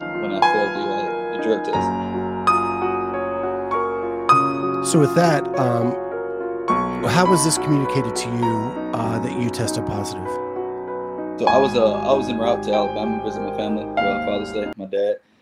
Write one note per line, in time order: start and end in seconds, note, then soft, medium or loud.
0.00 1.78 D#3 medium
0.00 1.78 F3 medium
0.00 1.39 D#4 medium
0.00 0.14 F4 medium
0.00 1.07 A#4 medium
0.00 0.41 F5 loud
0.14 0.62 F4 medium
0.42 0.93 B4 medium
0.42 1.75 G#5 loud
0.75 1.26 F4 medium
1.07 1.61 A#4 medium
1.39 1.75 D#4 medium
1.73 4.24 F#1 medium
1.73 4.24 F#2 medium
1.73 2.46 A#5 loud
2.14 2.68 F#3 medium
2.47 3.00 F4 medium
2.47 3.70 D#6 loud
2.82 3.29 F#4 medium
3.14 3.59 C#5 medium
3.43 3.89 F#4 medium
3.71 4.18 A#4 medium
3.71 4.29 C#6 medium
4.03 4.48 F4 medium
4.29 4.78 C#3 medium
4.29 6.67 D#6 loud
4.63 5.10 F#3 medium
4.93 5.40 F4 medium
5.24 5.70 F#4 medium
5.54 5.99 C#5 medium
5.81 6.27 F#4 medium
6.11 6.56 A#4 medium
6.40 6.68 F4 medium
6.68 8.99 B1 medium
6.68 7.26 C#6 loud
7.00 7.45 F#3 medium
7.25 7.73 D#4 medium
7.25 8.43 B5 loud
7.57 8.02 F#4 medium
7.85 8.31 B4 medium
8.16 8.62 F#4 medium
8.43 8.90 B4 medium
8.43 10.21 A#5 medium
8.76 9.21 D#4 medium
9.04 9.50 F#2 medium
9.35 9.81 F#3 medium
9.64 10.11 D#4 medium
9.95 10.41 F#4 medium
10.25 10.72 B4 medium
10.56 11.04 F#4 medium
10.88 11.35 B4 medium
11.18 11.47 D#4 medium
11.47 13.97 G#1 medium
11.47 12.71 G#5 loud
11.80 12.28 G3 soft
12.12 12.59 D#4 medium
12.43 12.91 G4 medium
12.73 13.23 C5 medium
12.73 14.00 G5 medium
13.04 13.54 G4 medium
13.36 13.87 A#4 soft
13.69 14.19 D#4 soft
13.97 14.51 D#2 soft
13.97 14.73 F5 medium
14.32 14.73 G3 soft
14.65 14.73 D#4 soft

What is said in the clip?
when I failed the uh, the drug test. So with that, um, how was this communicated to you uh, that you tested positive? So I was uh I was en route to Alabama to visit my family for Father's Day, my dad,